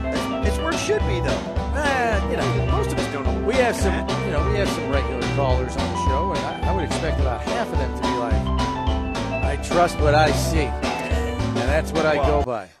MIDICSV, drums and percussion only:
0, 0, Header, 1, 2, 480
1, 0, Start_track
1, 0, Tempo, 280899
1, 742, Time_signature, 4, 2, 24, 8
1, 21261, End_track
2, 0, Start_track
2, 0, Title_t, "Drums"
2, 258, Note_on_c, 9, 38, 109
2, 258, Note_on_c, 9, 46, 56
2, 428, Note_off_c, 9, 38, 0
2, 428, Note_off_c, 9, 46, 0
2, 739, Note_on_c, 9, 46, 54
2, 741, Note_on_c, 9, 36, 120
2, 910, Note_off_c, 9, 46, 0
2, 912, Note_off_c, 9, 36, 0
2, 1223, Note_on_c, 9, 38, 114
2, 1223, Note_on_c, 9, 46, 52
2, 1394, Note_off_c, 9, 38, 0
2, 1394, Note_off_c, 9, 46, 0
2, 1707, Note_on_c, 9, 36, 109
2, 1708, Note_on_c, 9, 46, 46
2, 1877, Note_off_c, 9, 36, 0
2, 1879, Note_off_c, 9, 46, 0
2, 2184, Note_on_c, 9, 38, 101
2, 2355, Note_off_c, 9, 38, 0
2, 2671, Note_on_c, 9, 46, 47
2, 2672, Note_on_c, 9, 36, 114
2, 2842, Note_off_c, 9, 46, 0
2, 2843, Note_off_c, 9, 36, 0
2, 3159, Note_on_c, 9, 38, 114
2, 3159, Note_on_c, 9, 46, 50
2, 3330, Note_off_c, 9, 38, 0
2, 3330, Note_off_c, 9, 46, 0
2, 3635, Note_on_c, 9, 46, 54
2, 3636, Note_on_c, 9, 36, 112
2, 3806, Note_off_c, 9, 46, 0
2, 3807, Note_off_c, 9, 36, 0
2, 4114, Note_on_c, 9, 38, 103
2, 4114, Note_on_c, 9, 46, 53
2, 4285, Note_off_c, 9, 38, 0
2, 4285, Note_off_c, 9, 46, 0
2, 4403, Note_on_c, 9, 36, 70
2, 4574, Note_off_c, 9, 36, 0
2, 4597, Note_on_c, 9, 36, 114
2, 4601, Note_on_c, 9, 46, 59
2, 4768, Note_off_c, 9, 36, 0
2, 4771, Note_off_c, 9, 46, 0
2, 5078, Note_on_c, 9, 38, 108
2, 5078, Note_on_c, 9, 46, 56
2, 5249, Note_off_c, 9, 38, 0
2, 5249, Note_off_c, 9, 46, 0
2, 5552, Note_on_c, 9, 46, 50
2, 5555, Note_on_c, 9, 36, 100
2, 5723, Note_off_c, 9, 46, 0
2, 5726, Note_off_c, 9, 36, 0
2, 6027, Note_on_c, 9, 38, 112
2, 6027, Note_on_c, 9, 46, 56
2, 6198, Note_off_c, 9, 38, 0
2, 6198, Note_off_c, 9, 46, 0
2, 6508, Note_on_c, 9, 46, 46
2, 6513, Note_on_c, 9, 36, 123
2, 6679, Note_off_c, 9, 46, 0
2, 6684, Note_off_c, 9, 36, 0
2, 6982, Note_on_c, 9, 38, 117
2, 6982, Note_on_c, 9, 46, 54
2, 7153, Note_off_c, 9, 38, 0
2, 7153, Note_off_c, 9, 46, 0
2, 7470, Note_on_c, 9, 46, 49
2, 7473, Note_on_c, 9, 36, 115
2, 7641, Note_off_c, 9, 46, 0
2, 7644, Note_off_c, 9, 36, 0
2, 7948, Note_on_c, 9, 38, 101
2, 7948, Note_on_c, 9, 46, 53
2, 8119, Note_off_c, 9, 38, 0
2, 8119, Note_off_c, 9, 46, 0
2, 8426, Note_on_c, 9, 46, 55
2, 8432, Note_on_c, 9, 36, 109
2, 8597, Note_off_c, 9, 46, 0
2, 8603, Note_off_c, 9, 36, 0
2, 8910, Note_on_c, 9, 38, 119
2, 8910, Note_on_c, 9, 46, 56
2, 9081, Note_off_c, 9, 38, 0
2, 9081, Note_off_c, 9, 46, 0
2, 9396, Note_on_c, 9, 36, 118
2, 9396, Note_on_c, 9, 46, 56
2, 9567, Note_off_c, 9, 36, 0
2, 9567, Note_off_c, 9, 46, 0
2, 9878, Note_on_c, 9, 38, 122
2, 9878, Note_on_c, 9, 46, 58
2, 10049, Note_off_c, 9, 38, 0
2, 10049, Note_off_c, 9, 46, 0
2, 10363, Note_on_c, 9, 36, 117
2, 10363, Note_on_c, 9, 46, 50
2, 10534, Note_off_c, 9, 36, 0
2, 10534, Note_off_c, 9, 46, 0
2, 10848, Note_on_c, 9, 38, 104
2, 11019, Note_off_c, 9, 38, 0
2, 11325, Note_on_c, 9, 36, 108
2, 11325, Note_on_c, 9, 46, 54
2, 11496, Note_off_c, 9, 36, 0
2, 11496, Note_off_c, 9, 46, 0
2, 11803, Note_on_c, 9, 38, 114
2, 11803, Note_on_c, 9, 46, 55
2, 11974, Note_off_c, 9, 38, 0
2, 11974, Note_off_c, 9, 46, 0
2, 12092, Note_on_c, 9, 36, 68
2, 12263, Note_off_c, 9, 36, 0
2, 12283, Note_on_c, 9, 46, 57
2, 12284, Note_on_c, 9, 36, 119
2, 12453, Note_off_c, 9, 46, 0
2, 12455, Note_off_c, 9, 36, 0
2, 12762, Note_on_c, 9, 38, 103
2, 12762, Note_on_c, 9, 46, 55
2, 12933, Note_off_c, 9, 38, 0
2, 12933, Note_off_c, 9, 46, 0
2, 13240, Note_on_c, 9, 36, 107
2, 13240, Note_on_c, 9, 46, 54
2, 13411, Note_off_c, 9, 36, 0
2, 13411, Note_off_c, 9, 46, 0
2, 13721, Note_on_c, 9, 38, 109
2, 13892, Note_off_c, 9, 38, 0
2, 14193, Note_on_c, 9, 46, 51
2, 14196, Note_on_c, 9, 36, 114
2, 14364, Note_off_c, 9, 46, 0
2, 14367, Note_off_c, 9, 36, 0
2, 14674, Note_on_c, 9, 38, 127
2, 14845, Note_off_c, 9, 38, 0
2, 15150, Note_on_c, 9, 46, 46
2, 15154, Note_on_c, 9, 36, 119
2, 15321, Note_off_c, 9, 46, 0
2, 15325, Note_off_c, 9, 36, 0
2, 15630, Note_on_c, 9, 38, 110
2, 15630, Note_on_c, 9, 46, 50
2, 15801, Note_off_c, 9, 38, 0
2, 15801, Note_off_c, 9, 46, 0
2, 16108, Note_on_c, 9, 46, 56
2, 16113, Note_on_c, 9, 36, 108
2, 16279, Note_off_c, 9, 46, 0
2, 16283, Note_off_c, 9, 36, 0
2, 16588, Note_on_c, 9, 38, 116
2, 16759, Note_off_c, 9, 38, 0
2, 17066, Note_on_c, 9, 46, 53
2, 17069, Note_on_c, 9, 36, 120
2, 17236, Note_off_c, 9, 46, 0
2, 17240, Note_off_c, 9, 36, 0
2, 17541, Note_on_c, 9, 38, 100
2, 17541, Note_on_c, 9, 46, 51
2, 17712, Note_off_c, 9, 38, 0
2, 17712, Note_off_c, 9, 46, 0
2, 18023, Note_on_c, 9, 46, 62
2, 18026, Note_on_c, 9, 36, 105
2, 18194, Note_off_c, 9, 46, 0
2, 18197, Note_off_c, 9, 36, 0
2, 18506, Note_on_c, 9, 38, 105
2, 18677, Note_off_c, 9, 38, 0
2, 18979, Note_on_c, 9, 46, 50
2, 18983, Note_on_c, 9, 36, 115
2, 19150, Note_off_c, 9, 46, 0
2, 19154, Note_off_c, 9, 36, 0
2, 19466, Note_on_c, 9, 38, 58
2, 19637, Note_off_c, 9, 38, 0
2, 19744, Note_on_c, 9, 38, 87
2, 19915, Note_off_c, 9, 38, 0
2, 19940, Note_on_c, 9, 42, 87
2, 19944, Note_on_c, 9, 36, 118
2, 20111, Note_off_c, 9, 42, 0
2, 20115, Note_off_c, 9, 36, 0
2, 20231, Note_on_c, 9, 42, 65
2, 20402, Note_off_c, 9, 42, 0
2, 20423, Note_on_c, 9, 38, 115
2, 20423, Note_on_c, 9, 42, 87
2, 20594, Note_off_c, 9, 38, 0
2, 20594, Note_off_c, 9, 42, 0
2, 20707, Note_on_c, 9, 42, 72
2, 20878, Note_off_c, 9, 42, 0
2, 20899, Note_on_c, 9, 42, 81
2, 20902, Note_on_c, 9, 36, 117
2, 21069, Note_off_c, 9, 42, 0
2, 21073, Note_off_c, 9, 36, 0
2, 21189, Note_on_c, 9, 36, 89
2, 21191, Note_on_c, 9, 42, 75
2, 21261, Note_off_c, 9, 36, 0
2, 21261, Note_off_c, 9, 42, 0
2, 21261, End_track
0, 0, End_of_file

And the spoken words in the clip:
It's it's where it should be though. Eh, you know, most of us don't know what we we're have some, at. you know, we have some regular callers on the show, and I, I would expect about half of them to be like, "I trust what I see," and that's what I go by.